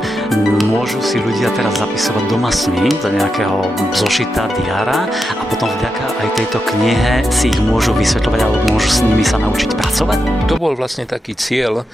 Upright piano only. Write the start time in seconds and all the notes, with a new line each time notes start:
0.03 A3
0.17 B3
0.32 D4
0.46 G4
0.61 A3
0.75 B3
0.90 D4
1.04 G4
1.18 A4
1.33 G4
1.47 D4
1.61 B3
1.76 A3
1.90 B3
2.04 D4
2.19 G4
2.33 B3
2.48 D4
2.62 F#4
2.77 B4
2.91 D5
3.06 B4
3.20 F#4
3.35 D4
3.49 B3
3.64 D4
3.78 F#4
3.92 B4
4.07 B3
4.21 D4
4.35 F#4
4.49 B4
4.64 B4
4.79 A4
4.93 E4
5.08 B3
5.22 A3
5.37 B3
5.51 E4
5.65 A4
5.80 A3
5.94 B3
6.09 E4
6.23 A4
6.37 B4
6.51 A4
6.66 E4
6.81 B3
6.95 B3
7.09 D4
7.24 F#4
7.38 D4
7.53 B3
7.68 D4
7.82 F#4
7.96 D4
8.10 B3
8.25 D4
8.39 F#4
8.54 D4
8.68 B3
8.82 D4
8.97 F#4
9.11 D4
9.25 A3
9.40 B3
9.54 D4
9.68 B3
9.83 A3
9.97 B3
10.12 D4
10.27 B3
10.41 A3